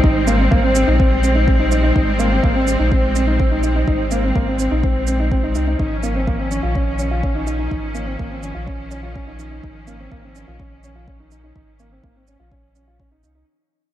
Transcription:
Already playing: G3 G#3 C4
0.04 G#1 D#4, kick
0.27 A#3, shaker
0.39 C4
0.51 G#1 A#3, kick
0.63 C4
0.75 C4, shaker
0.88 A#1 D#4
0.99 C4, kick
1.23 C4, shaker
1.35 D#4
1.47 C4, kick
1.59 D#4
1.71 D#4, shaker
1.83 D#4
1.95 G#1 D#4, kick
2.19 A#3, shaker
2.31 C4
2.43 G#1 A#3, kick
2.55 C4
2.67 C4, shaker
2.79 A#1 D#4
2.92 C4, kick
3.16 C4, shaker
3.27 D#4
3.40 C4, kick
3.52 D#4
3.63 D#4, shaker
3.76 D#4
3.88 G#1 D#4, kick
4.11 A#3, shaker
4.24 C4
4.36 G#1 A#3, kick
4.47 C4
4.59 C4, shaker
4.71 A#1 D#4
4.84 C4, kick
5.07 C4, shaker
5.20 D#4
5.32 C4, kick
5.43 D#4
5.55 C2 D#4, shaker
5.67 D#4
5.79 G#1 D#3 F3 C#4 D#4, kick
6.03 A#3, shaker
6.15 C4
6.27 A#3, kick
6.39 C4
6.51 C#4, shaker
6.63 A#1 F4
6.75 C#4, kick
6.99 C#4, shaker
7.11 F4
7.23 C#4, kick
7.35 D#4
7.47 D#4, shaker
7.59 D#4
7.71 G#1 D#4, kick
7.95 A#3, shaker
8.07 C4
8.19 G#1 A#3, kick
8.31 C4
8.43 C#4, shaker
8.55 A#1 F4
8.67 C#4, kick
8.91 C#4, shaker
9.03 F4
9.15 C#4, kick
9.27 D#4
9.39 D#4, shaker
9.51 D#4
9.63 G#1 D#4, kick
9.87 A#3, shaker
9.99 C4
10.12 G#1 A#3, kick
10.24 C4
10.36 C#4, shaker
10.48 A#1 F4
10.60 C#4, kick
10.84 C#4, shaker
10.96 F4
11.08 C#4, kick
11.20 D#4
11.31 D#4, shaker
11.44 D#4
11.56 G#1 D#4, kick
11.79 A#3, shaker
11.92 C4
12.04 G#1 A#3, kick
12.16 C4
12.27 C#4, shaker
12.40 A#1 F4
12.52 C#4, kick
12.75 C#4, shaker
12.88 F4
12.99 C#4, kick
13.12 D#4
13.23 C2 D#4, shaker
13.35 D#4

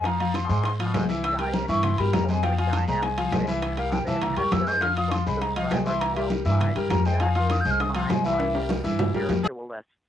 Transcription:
Already playing: F2
0.04 F3 F4 F5 A#5, high bongo, high conga, high timbale, long guiro
0.20 F3 F4 F5, high conga, high timbale
0.34 C6, high bongo, high conga, high timbale, low timbale, short guiro
0.49 G#2 G#3 G#4 C5, high conga, short guiro
0.64 C6, high bongo, high conga, high timbale, long guiro
0.79 F3 F4 F5, high conga, high timbale
0.94 C2 G#3 G#4 C5, high bongo, low bongo, high conga, high timbale, low timbale, short guiro
1.09 E3 E4 E5, high conga, short guiro
1.24 E6, high bongo, high conga, high timbale, long guiro
1.38 G3 G4 A#4 G5, high bongo, high conga, high timbale
1.54 A#5, high bongo, high conga, low timbale, short guiro
1.68 G2 E3 E4 E5 C#6, high bongo, high conga, short guiro
1.83 C6, high bongo, high conga, low conga, high timbale, long guiro
1.98 G2 G3 G4 A#4 B5, high conga, high timbale
2.13 F2 A#5, high bongo, low bongo, high conga, high timbale, low timbale, short guiro
2.28 G#3 G#4 C5 G#5, high bongo, high conga, short guiro
2.43 F3 F4 F5 G5, high bongo, high conga, high timbale, long guiro
2.58 F3 F4 F5 G#5, high conga, high timbale
2.72 A5, high bongo, high conga, high timbale, low timbale, short guiro
2.88 C2 G#3 G#4 C5 A#5, high conga, short guiro
3.02 G#5, high bongo, high conga, high timbale, long guiro
3.18 F3 F4 F5, high conga, high timbale
3.32 C2 G#3 G#4 C5, high bongo, low bongo, high conga, high timbale, low timbale, short guiro
3.47 E3 E4 E5, high conga, short guiro
3.62 high bongo, high conga, high timbale, long guiro
3.77 G3 G4 A#4 F5, high bongo, high conga, high timbale
3.92 G5, high bongo, high conga, low timbale, short guiro
4.07 C2 E3 E4 E5 A5, high bongo, high conga, short guiro
4.21 A#5, high bongo, high conga, low conga, high timbale, long guiro
4.36 E2 G3 G4 A#4 C#6, high conga, high timbale
4.52 F2 E6, high bongo, low bongo, high conga, high timbale, low timbale, short guiro
4.67 G#3 G#4 C5 G6, high bongo, short guiro
4.81 F3 F4 F5 F6, high bongo, high conga, high timbale, long guiro
4.97 F3 F4 F5 D#6, high conga, high timbale
5.11 C6, high bongo, high conga, high timbale, low timbale, short guiro
5.26 C2 G#3 G#4 C5 B5, high conga, short guiro
5.41 A#5, high bongo, high conga, high timbale, long guiro
5.56 F3 F4 D#5 F5, high conga, high timbale
5.71 C2 G#3 G#4 C5 G5, high bongo, low bongo, high conga, high timbale, low timbale, short guiro
5.85 E3 E4 E5 C6, high conga, short guiro
6.00 A#5, high bongo, high conga, high timbale, long guiro
6.15 G3 G4 A#4 E5, high bongo, high conga, high timbale
6.30 high bongo, high conga, low timbale, short guiro
6.45 G2 E3 E4 E5, high bongo, high conga, short guiro
6.60 high bongo, high conga, low conga, high timbale, long guiro
6.75 G2 G3 G4 A#4, high conga, high timbale
6.90 F2 A#5, high bongo, low bongo, high conga, high timbale, low timbale, short guiro
7.05 G#3 G#4 C5 G5, high bongo, short guiro
7.20 F3 F4 F5 G#5, high bongo, high conga, high timbale, long guiro
7.35 F3 F4 F5 C6, high conga, high timbale
7.50 D#6, high bongo, high conga, high timbale, low timbale, short guiro
7.61 G6
7.65 C2 G#3 G#4 C5, high conga, short guiro
7.71 F6
7.80 D#6, high bongo, high conga, high timbale, long guiro
7.95 F3 F4 F5 C6, high conga, high timbale
8.09 C2 G#3 G#4 C5 G#5, high bongo, low bongo, high conga, high timbale, low timbale, short guiro
8.24 E3 E4 E5, high conga, short guiro
8.40 high bongo, high conga, high timbale, long guiro
8.54 G3 G4 A#4, high bongo, high conga, high timbale
8.69 high bongo, high conga, low timbale, short guiro
8.84 G2 E3 E4 E5, high conga, short guiro
8.99 high bongo, high conga, low conga, low timbale, long guiro
9.14 G2 G3 G4 A#4, high conga, low timbale
9.29 F2, low bongo, high conga, low timbale, short guiro
9.44 G#3 G#4, low bongo, high conga, low timbale, short guiro

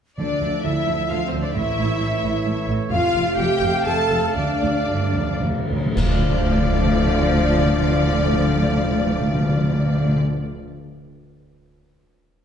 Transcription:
0.18 D2 D3 F3 A3 D4 D5 E5
0.41 D2 D3
0.62 D2 D3 E4 E5
0.66 E5
0.87 D2 D3
1.09 D2 D3 F4 F5
1.25 C4 C5
1.29 C5
1.33 D2 D3
1.40 D4 D5
1.45 D4
1.54 A1 A2 E3 E4 C#5 E5
1.78 A1 A2
2.00 A1 A2
2.24 A1 A2
2.46 A1 A2
2.69 A1 A2
2.90 F1 F2 F4 F5
2.94 C3 A3
3.14 F1 F2
3.38 F1 F2 G4 G5
3.61 F1 F2
3.85 F1 F2 A4 A5
4.10 F1 F2
4.35 D2 D3 D4 D5
4.53 D3
4.61 D2 D3
4.78 D3
4.87 D2 G2 D3
4.95 D3
5.03 D3
5.13 D2 F2 D3
5.21 D3
5.31 D3
5.39 D2 E2 D3
5.48 D3
5.58 D3
5.67 D2 D3
5.77 D3
5.86 D3
5.96 D2 D3 F3 A3 D4 D5 F5, concert bass drum, crash
6.06 D3
6.13 D3
6.21 D3
6.28 D3
6.35 D3
6.42 D3
6.49 D3
6.57 D3
6.64 D3
6.72 D3
6.78 D3
6.85 D3
6.92 D3
7.00 D3
7.07 D3
7.13 D3
7.21 D3
7.28 D3
7.35 D3
7.43 D3
7.50 D3
7.57 D3
7.65 D3
7.72 D3
7.80 D3
7.87 D3
7.94 D3
8.02 D3
8.18 D3
8.25 D3
8.33 D3
8.40 D3
8.48 D3
8.55 D3
8.62 D3
8.70 D3
8.77 D3
8.84 D3
8.92 D3
8.99 D3
9.07 D3
9.13 D3
9.20 D3
9.27 D3
9.35 D3
9.42 D3
9.49 D3
9.56 D3
9.64 D3
9.71 D3
9.78 D3
9.86 D3
9.93 D3
10.00 D3
10.08 D3
10.15 D3

